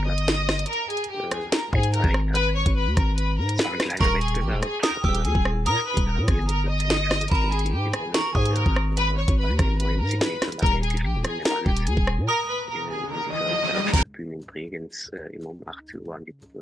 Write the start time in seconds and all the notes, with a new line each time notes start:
Already playing: G1
0.08 D#5 D#6
0.18 closed hi-hat
0.28 snare
0.49 cross-stick, snare, open hi-hat
0.59 closed hi-hat
0.66 A#4 A#5, closed hi-hat
0.73 closed hi-hat
0.90 G#4 G#5, closed hi-hat
0.97 closed hi-hat
1.04 closed hi-hat
1.11 G4 G5
1.31 G#4 G#5, cross-stick, closed hi-hat
1.52 A#4 A#5, snare, closed hi-hat
1.73 G#2 G#4 G#5, kick
1.83 closed hi-hat
1.94 A#4 A#5, closed hi-hat
2.04 G#1, kick
2.14 cross-stick
2.35 B4 B5, closed hi-hat
2.56 C#5 C#6
2.66 G#1, kick, closed hi-hat
2.77 B4 B5
2.87 D#2
2.97 G#1 A#4 A#5, kick, cross-stick, closed hi-hat
3.18 B4 B5, closed hi-hat
3.38 G#2 A#4 A#5
3.49 closed hi-hat
3.59 B4 B5, snare
3.80 cross-stick, snare, closed hi-hat
3.90 closed hi-hat
3.97 D#1 A#4 A#5 C#6, kick, closed hi-hat
4.04 closed hi-hat
4.21 G#4 G#5, closed hi-hat
4.28 closed hi-hat
4.35 closed hi-hat
4.42 A#1 G4 G5
4.52 D#1
4.63 G#4 G#5, cross-stick, closed hi-hat
4.83 A#4 A#5 D#6, snare, closed hi-hat
5.04 D#1 G4 G5 E6, kick
5.15 closed hi-hat
5.25 D#2 G#4 G#5, closed hi-hat
5.35 D#1, kick
5.45 cross-stick
5.66 A#2 A#4 A#5 D#6, closed hi-hat
5.87 B4 B5
5.97 D#1, kick, closed hi-hat
6.07 A#4 A#5
6.18 A#2
6.28 G1 G#4 G#5, kick, cross-stick, closed hi-hat
6.49 A#4 A#5, closed hi-hat
6.70 D#5 D#6
6.80 closed hi-hat
6.90 snare
7.11 cross-stick, snare, open hi-hat
7.21 closed hi-hat
7.28 G#1 A#4 A#5 B5, kick, closed hi-hat
7.35 closed hi-hat
7.52 G#4 G#5, closed hi-hat
7.59 closed hi-hat
7.66 closed hi-hat
7.73 G#2 G4 G5
7.93 G#4 G#5, cross-stick, closed hi-hat
8.14 A#4 A#5 C#6, snare, closed hi-hat
8.35 G#2 G#4 G#5 D#6, kick
8.46 closed hi-hat
8.56 A#4 A#5, closed hi-hat
8.66 G#1, kick
8.76 cross-stick
8.97 B4 B5, closed hi-hat
9.18 C#5 C#6
9.28 G#1, kick, closed hi-hat
9.39 B4 B5
9.49 D#2
9.59 G#1 A#4 A#5, kick, cross-stick, closed hi-hat
9.80 B4 B5, closed hi-hat
10.01 G#2 A#4 A#5
10.11 closed hi-hat
10.21 B4 B5, snare
10.42 cross-stick, snare, closed hi-hat
10.52 closed hi-hat
10.59 D#1 A#4 A#5, kick, closed hi-hat
10.66 closed hi-hat
10.83 G#4 G#5, closed hi-hat
10.90 closed hi-hat
10.97 closed hi-hat
11.04 A#1 G4 G5
11.14 D#1
11.24 G#4 G#5, cross-stick, closed hi-hat
11.45 A#4 A#5, snare, closed hi-hat
11.66 D#1 G4 G5, kick
11.77 closed hi-hat
11.87 D#2 G#4 G#5, closed hi-hat
11.97 D#1, kick
12.07 cross-stick
12.18 A#2
12.28 A#4 A#5 D#6, riser
12.49 B4 B5
12.69 A#4 A#5
12.90 G#4 G#5
13.11 A#4 A#5
13.32 D#5 D#6
13.93 G#1 A#4 A#5, kick, closed hi-hat, downlifter